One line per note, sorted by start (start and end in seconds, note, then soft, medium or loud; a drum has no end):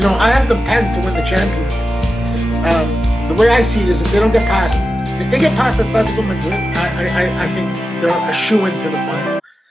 0.00 0.64 A#1 medium
0.00 1.03 A#2 medium
0.00 0.17 A#2 medium
0.00 0.18 F3 medium
0.00 0.68 A#3 medium
0.00 2.00 A#3 medium
0.00 0.18 A#3 medium
0.00 2.00 D4 medium
0.00 0.17 D4 medium
0.00 2.00 F4 medium
0.00 0.16 F4 medium
0.00 2.01 A#4 medium
0.00 0.15 A#4 medium
0.00 0.65 F5 medium
0.00 snare loud
0.00 closed hi-hat medium
0.16 0.52 A#3 soft
0.16 0.52 D4 soft
0.16 0.51 F4 medium
0.16 0.50 A#4 medium
0.34 2.03 D4 medium
0.34 kick medium
0.34 closed hi-hat medium
0.51 0.86 A#3 soft
0.51 0.85 D4 soft
0.51 0.84 F4 medium
0.51 0.83 A#4 medium
0.68 1.99 A#1 medium
0.68 1.35 A#3 medium
0.68 1.11 G5 loud
0.68 closed hi-hat medium
0.84 1.00 A#3 soft
0.84 1.01 D4 medium
0.84 1.02 F4 medium
0.84 1.02 A#4 medium
1.01 2.71 D3 medium
1.01 1.18 A#3 medium
1.01 1.19 D4 medium
1.01 1.19 F4 medium
1.01 1.17 A#4 medium
1.01 closed hi-hat medium
1.15 1.36 A#4 medium
1.15 1.35 F5 medium
1.20 1.35 A#3 soft
1.20 1.36 D4 soft
1.20 1.36 F4 soft
1.35 1.52 A#2 medium
1.35 1.53 F3 medium
1.35 1.53 A#3 medium
1.35 1.53 D4 medium
1.35 1.51 F4 medium
1.35 1.51 A#4 medium
1.35 1.68 C5 medium
1.35 snare loud
1.35 closed hi-hat medium
1.52 1.67 A#3 soft
1.52 1.67 D4 soft
1.52 1.69 F4 soft
1.52 1.69 A#4 soft
1.68 2.00 A#3 soft
1.68 2.01 D4 medium
1.68 2.00 F4 medium
1.68 2.01 A#4 medium
1.68 3.01 D5 medium
1.68 closed hi-hat medium
2.01 3.34 A#1 loud
2.01 2.36 A#2 medium
2.01 2.35 F3 medium
2.01 2.32 A#3 medium
2.01 4.70 A#3 medium
2.01 2.34 D4 medium
2.01 4.70 D4 medium
2.01 2.35 F4 medium
2.01 2.36 A#4 medium
2.01 kick loud
2.01 closed hi-hat medium
2.05 4.70 F4 medium
2.33 2.52 A#3 medium
2.33 2.52 D4 medium
2.33 2.52 F4 medium
2.33 2.50 A#4 medium
2.33 closed hi-hat medium
2.51 2.68 A#3 soft
2.51 2.68 D4 soft
2.51 2.69 F4 medium
2.51 2.69 A#4 medium
2.68 2.86 A#2 medium
2.68 2.87 F3 medium
2.68 2.87 A#3 medium
2.68 2.86 D4 medium
2.68 2.85 F4 medium
2.68 2.84 A#4 loud
2.68 snare loud
2.68 closed hi-hat loud
2.85 3.21 A#3 medium
2.85 3.20 D4 soft
2.85 3.20 F4 medium
2.85 3.18 A#4 medium
3.03 4.72 D4 medium
3.03 kick medium
3.03 closed hi-hat medium
3.20 3.55 A#3 soft
3.20 3.55 D4 medium
3.20 3.54 F4 medium
3.20 3.53 A#4 medium
3.37 4.68 A#1 loud
3.37 4.03 A#3 medium
3.37 closed hi-hat loud
3.54 3.71 A#3 medium
3.54 3.72 D4 medium
3.54 3.72 F4 medium
3.54 3.71 A#4 medium
3.70 4.72 D3 medium
3.70 3.89 A#3 medium
3.70 3.89 D4 medium
3.70 closed hi-hat medium
3.75 3.90 F4 medium
3.75 3.88 A#4 medium
3.90 4.04 A#3 soft
3.90 4.04 D4 soft
3.90 4.06 F4 soft
3.90 4.05 A#4 medium
4.05 4.22 A#2 medium
4.05 4.22 F3 medium
4.05 4.22 A#3 medium
4.05 4.22 D4 medium
4.05 4.22 F4 medium
4.05 4.20 A#4 medium
4.05 snare loud
4.05 closed hi-hat medium
4.21 4.37 A#3 soft
4.21 4.38 D4 soft
4.21 4.39 F4 soft
4.21 4.38 A#4 soft
4.37 4.72 A#3 medium
4.37 4.72 D4 medium
4.37 4.73 F4 medium
4.37 4.73 A#4 medium
4.37 4.70 F5 medium
4.37 closed hi-hat medium
4.71 6.03 C2 loud
4.71 5.05 C3 medium
4.71 5.06 E3 medium
4.71 5.04 G3 medium
4.71 7.39 C4 medium
4.71 5.05 C4 medium
4.71 5.06 E4 medium
4.71 7.39 E4 medium
4.71 7.39 G4 medium
4.71 7.39 C5 medium
4.71 5.07 C5 medium
4.71 6.02 G5 loud
4.71 kick loud
4.71 closed hi-hat medium
5.05 5.22 G3 medium
5.05 5.22 C4 medium
5.05 5.22 E4 medium
5.05 5.20 C5 medium
5.05 closed hi-hat medium
5.21 5.38 G3 soft
5.21 5.39 C4 soft
5.21 5.39 E4 soft
5.21 5.39 C5 medium
5.39 5.56 C3 medium
5.39 5.56 E3 medium
5.39 5.56 G3 medium
5.39 5.56 C4 medium
5.39 5.56 E4 medium
5.39 5.55 C5 medium
5.39 snare loud
5.39 closed hi-hat medium
5.56 5.91 G3 soft
5.56 5.91 C4 soft
5.56 5.89 E4 medium
5.56 5.89 C5 medium
5.73 8.42 C4 medium
5.73 kick medium
5.73 closed hi-hat soft
5.90 6.25 G3 soft
5.90 6.24 C4 soft
5.90 6.24 E4 medium
5.90 6.22 C5 medium
6.05 7.36 C2 medium
6.05 6.72 G3 medium
6.05 6.53 A5 loud
6.05 closed hi-hat medium
6.23 6.38 G3 soft
6.23 6.39 C4 medium
6.23 6.40 E4 medium
6.23 6.40 C5 medium
6.39 8.08 E3 medium
6.39 6.56 G3 medium
6.39 6.57 C4 medium
6.39 6.57 E4 medium
6.39 6.55 C5 medium
6.39 closed hi-hat medium
6.52 6.75 G5 loud
6.56 6.73 C4 soft
6.56 6.74 E4 soft
6.56 6.73 C5 medium
6.60 6.73 G3 soft
6.72 6.90 C3 medium
6.72 6.91 E3 medium
6.72 6.91 G3 medium
6.72 6.91 C4 medium
6.72 6.91 E4 medium
6.72 7.06 E5 medium
6.72 snare loud
6.72 closed hi-hat medium
6.76 6.89 C5 medium
6.90 7.07 G3 soft
6.90 7.07 C4 soft
6.90 7.08 E4 soft
6.90 7.07 C5 medium
7.07 7.40 G3 medium
7.07 7.40 C4 medium
7.07 7.40 E4 medium
7.07 7.41 C5 medium
7.07 8.37 E5 medium
7.07 closed hi-hat medium
7.41 7.74 C3 medium
7.41 7.75 E3 medium
7.41 7.72 G3 medium
7.41 7.74 C4 medium
7.41 9.40 E4 medium
7.41 7.75 E4 medium
7.41 9.40 G4 medium
7.41 9.40 C5 medium
7.41 7.75 C5 medium
7.74 7.91 G3 medium
7.74 7.92 C4 medium
7.74 7.92 E4 medium
7.74 7.91 C5 medium
7.92 8.09 G3 medium
7.92 8.09 C4 medium
7.92 8.09 E4 medium
7.92 8.08 C5 medium
8.09 8.25 C3 medium
8.09 8.25 E3 loud
8.09 8.26 G3 medium
8.09 8.26 C4 medium
8.09 8.26 E4 medium
8.09 8.25 C5 loud
8.09 8.25 A5 loud
8.22 8.57 C5 medium
8.22 8.26 F#5 medium
8.27 8.60 G3 soft
8.27 8.60 C4 medium
8.27 8.59 E4 medium
8.27 8.91 G5 medium
8.42 9.40 C4 medium
8.59 8.93 G3 medium
8.59 8.92 C4 medium
8.59 8.91 E4 medium
8.59 8.91 C5 medium
8.76 9.40 G3 medium
8.92 9.06 G3 medium
8.92 9.07 C4 medium
8.92 9.08 E4 medium
8.92 9.09 C5 medium
8.92 9.26 G5 medium
9.07 9.24 G3 medium
9.07 9.25 C4 medium
9.07 9.24 E4 medium
9.07 9.40 C5 medium
9.07 9.23 C5 medium
9.11 9.40 E3 medium
9.24 9.40 G3 soft
9.24 9.40 C4 soft
9.24 9.40 E4 medium
9.24 9.40 C5 medium
9.24 9.40 D5 medium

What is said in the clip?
know, I have them pegged to win the Champions League. Um, the way I see it is, if they don't get past, if they get past Atletico Madrid, I I, I think they're a shoe into the final.